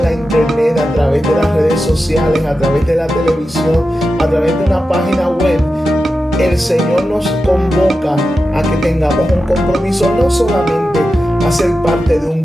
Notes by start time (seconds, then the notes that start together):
0.03 G#1 A#3, kick, hi-hat pedal
0.30 G#3 A#3 C4 D#4 G#4 C5, closed hi-hat
0.49 C2 G#4 C5, cross-stick
0.76 G#3 C4 D#4 G#4 C5, closed hi-hat
0.96 D#2 A#3 G#4 C5, kick
1.23 G#3 C4 D#4 G#4 C5, closed hi-hat
1.43 F2, cross-stick
1.70 E1 G3 G#3 C4 D#4 G#4 C5, closed hi-hat
1.89 F1 F3, kick
2.16 F3 G#3 C4 F4 G#4 C5, closed hi-hat
2.35 G#1, cross-stick
2.62 F3 G#3 C4 F4 G#4 C5, closed hi-hat
2.82 C2, kick
3.08 F3 G#3 C4 F4 G#4 C5, closed hi-hat
3.27 D#2 G#4 C5, cross-stick
3.55 F3 G#3 C4 D#4 F4 G#4 C5, closed hi-hat
3.74 A#1 F4, kick
4.01 F3 A#3 D4 F4 A#4 D5, closed hi-hat
4.20 D2 D4 A#4 D5, cross-stick
4.47 F3 A#3 D4 F4 A#4 D5, closed hi-hat
4.66 F2 C4 A#4 D5, kick
4.93 F3 A#3 D4 F4 A#4 D5, closed hi-hat
5.12 D2, cross-stick
5.39 D2 F3 A#3 D4 F4 A#4 D5, closed hi-hat
5.59 D#2 D#4, kick
5.85 G3 A#3 D#4 G4 A#4 D#5, cross-stick, closed hi-hat
6.05 C2, cross-stick
6.32 G3 A#3 C4 D#4 G4 A#4 D#5, closed hi-hat
6.51 A#1 A#3, kick
6.78 G3 A#3 D#4 G4 A#4 D#5, closed hi-hat
6.97 G1 D#4 A#4 D#5, cross-stick
7.25 B1 G3 A#3 D#4 G4 A#4 D#5, closed hi-hat
7.44 C2 G4, kick
7.71 G3 C4 D#4 F4 G4 C5 D#5, closed hi-hat
7.89 D#2 D#4 C5 D#5, cross-stick
8.17 G3 C4 D4 D#4 G4 C5 D#5, closed hi-hat
8.37 G1 D#4 C5 D#5, kick
8.63 G3 C4 D#4 G4 C5 D#5, closed hi-hat
8.83 C2, cross-stick
9.09 E1 G3 C4 D#4 G4 C5 D#5, closed hi-hat
9.29 F1, kick
9.55 F3 G#3 C4 F4 G#4 C5 F5, closed hi-hat
9.75 G#1 G4, cross-stick
10.01 F3 G#3 C4 F4 G#4 C5 F5, closed hi-hat
10.21 C2, kick
10.47 F3 G#3 C4 F4 G#4 C5 F5, closed hi-hat
10.67 G1 C5 F5, cross-stick
10.94 A1 F3 G#3 C4 F4 G4 G#4 C5 F5, closed hi-hat
11.14 A#1 F4, kick
11.39 F3 A#3 D4 F4 A#4 D5 F5, closed hi-hat
11.59 G#1 F4 D5 F5, cross-stick
11.86 F3 A#3 D4 F4 A#4 D5 F5, closed hi-hat
12.06 G1 D4 D5 F5, kick